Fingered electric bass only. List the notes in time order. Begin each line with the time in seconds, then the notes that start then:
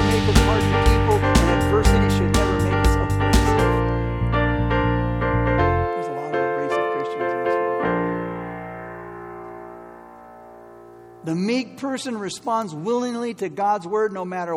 Already playing: G1
0.24 G1
0.61 G1
0.86 G1
1.35 A#1
1.60 F1
1.85 G1
2.60 G1
3.09 G1
3.59 A#1
4.21 A#1
4.58 A#1
4.84 A#1
5.33 A#1
5.58 F1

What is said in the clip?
make us hardened people, and adversity should never make us abrasive. There's a lot of abrasive Christians in this world. The meek person responds willingly to God's word no matter